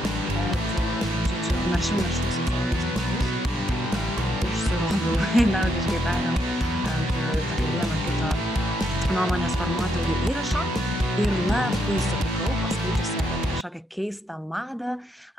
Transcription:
0.03 picked electric bass A1, overdriven electric guitar G2 D3 G3, snare, crash
0.29 picked electric bass G1, overdriven electric guitar G2 D3 G3, crash
0.51 picked electric bass A1, overdriven electric guitar A2 E3 A3, kick, crash
0.76 picked electric bass A1, overdriven electric guitar A2 E3 A3, kick, crash
1.01 picked electric bass A1, overdriven electric guitar A2 E3 A3, snare, crash
1.25 overdriven electric guitar A2 E3 A3, kick, crash
1.50 picked electric bass E1, overdriven electric guitar E2 B2 E3, kick, crash
1.74 picked electric bass E1, overdriven electric guitar E2 B2 E3, kick, crash
1.98 picked electric bass E1, overdriven electric guitar E2 B2 E3, snare, crash
2.22 overdriven electric guitar E2 B2 E3, crash
2.47 picked electric bass B1, overdriven electric guitar B2 F#3 B3, kick, crash
2.72 picked electric bass E2, overdriven electric guitar B2 F#3 B3, kick, crash
2.96 picked electric bass B1, overdriven electric guitar B2 F#3 B3, snare, crash
3.20 picked electric bass B2, overdriven electric guitar B2 F#3 B3, kick, crash
3.45 picked electric bass B1, overdriven electric guitar G2 D3 G3, kick, crash
3.68 overdriven electric guitar G2 D3 G3, picked electric bass B2, kick, crash
3.92 picked electric bass A1, overdriven electric guitar G2 D3 G3, snare, crash
4.17 picked electric bass B1, overdriven electric guitar G2 D3 G3, crash
4.41 picked electric bass A1, overdriven electric guitar A2 E3 A3, kick, crash
4.66 picked electric bass A1, overdriven electric guitar A2 E3 A3, kick, crash
4.90 picked electric bass D#2, overdriven electric guitar A2 E3 A3, snare, crash
5.14 overdriven electric guitar A2 E3 A3, kick, crash
5.38 picked electric bass E1, overdriven electric guitar E2 B2 E3, kick, crash
5.63 picked electric bass E1, overdriven electric guitar E2 B2 E3, kick, crash
5.86 picked electric bass E1, overdriven electric guitar E2 B2 E3, snare, crash
6.11 overdriven electric guitar E2 B2 E3, crash
6.35 picked electric bass B1, overdriven electric guitar B2 F#3 B3, kick, crash
6.61 picked electric bass E2, overdriven electric guitar B2 F#3 B3, kick, crash
6.84 picked electric bass B1, overdriven electric guitar B2 F#3 B3, snare, crash
7.09 overdriven electric guitar B2 F#3 B3, picked electric bass B2, kick, crash
7.33 picked electric bass B1, overdriven electric guitar G2 D3 G3, kick, crash
7.58 overdriven electric guitar G2 D3 G3, picked electric bass B2, kick, crash
7.82 picked electric bass A1, overdriven electric guitar G2 D3 G3, snare, crash
8.06 picked electric bass B1, overdriven electric guitar G2 D3 G3, crash
8.31 picked electric bass A1, overdriven electric guitar A2 E3 A3, kick, crash
8.55 picked electric bass A1, overdriven electric guitar A2 E3 A3, kick, crash
8.80 picked electric bass F#1, overdriven electric guitar A2 E3 A3, snare, crash
9.05 overdriven electric guitar A2 E3 A3, kick, crash
9.29 picked electric bass E1, overdriven electric guitar E2 B2 E3, kick, crash
9.54 picked electric bass E1, overdriven electric guitar E2 B2 E3, kick, crash
9.78 picked electric bass E1, overdriven electric guitar E2 B2 E3, snare, crash
10.03 overdriven electric guitar E2 B2 E3, crash
10.27 picked electric bass B1, overdriven electric guitar B2 F#3 B3, kick, crash
10.51 picked electric bass E2, overdriven electric guitar B2 F#3 B3, kick, crash
10.75 picked electric bass B1, overdriven electric guitar B2 F#3 B3, snare, crash
11.00 picked electric bass B2, overdriven electric guitar B2 F#3 B3, kick, crash
11.24 picked electric bass B1, overdriven electric guitar G2 D3 G3, kick, crash
11.48 overdriven electric guitar G2 D3 G3, picked electric bass B2, kick, crash
11.73 picked electric bass A1, overdriven electric guitar G2 D3 G3, snare, crash
11.97 picked electric bass B1, overdriven electric guitar G2 D3 G3, crash
12.21 picked electric bass A1, overdriven electric guitar A2 E3 A3, kick, crash
12.46 picked electric bass A1, overdriven electric guitar A2 E3 A3, kick, crash
12.70 picked electric bass A1, overdriven electric guitar A2 E3 A3, snare, crash
12.95 overdriven electric guitar A2 E3 A3, kick, crash
13.19 picked electric bass E1, overdriven electric guitar E2 B2 E3, kick, crash
13.43 picked electric bass E1, overdriven electric guitar E2 B2 E3, kick, crash

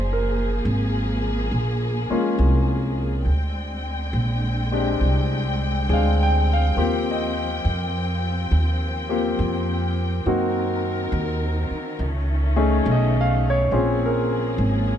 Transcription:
Already playing: upright bass F#1, string section F3 A#3 G#4, grand piano C5
0.13 grand piano A#4
0.65 upright bass G#1
1.51 upright bass A#1
2.10 grand piano G#3 A#3 C#4 F4, muted upright bass stroke
2.39 upright bass C2
3.26 upright bass D2, string section D3 G#3 C4 G5
4.13 upright bass A#1
4.72 grand piano G#3 C4 D4 G4
5.01 upright bass C2
5.89 upright bass D2, grand piano G#3 C4 D4 G#4
5.93 grand piano F5
6.23 grand piano G5
6.53 grand piano F5
6.77 upright bass D#2, string section F3, grand piano A#3 C4 F4 G4
7.11 grand piano D#5
7.65 upright bass F2
8.51 upright bass D#2
9.09 grand piano A#3 C4 F4 G4
9.39 upright bass F2
10.26 upright bass F#2, string section D#3 A#4, grand piano A#3 C4 D#4 F#4
11.12 upright bass D#2
11.70 muted upright bass stroke
11.99 upright bass C#2, string section A3 C#4
12.56 grand piano A3 C#4 D#4 G#4
12.86 upright bass B1
12.91 grand piano D#5
13.21 grand piano F5
13.50 grand piano C#5
13.71 upright bass A#1, string section F3 A#3 G#4, grand piano C4 C#4 F4 G#4
14.06 grand piano A#4
14.58 upright bass G#1

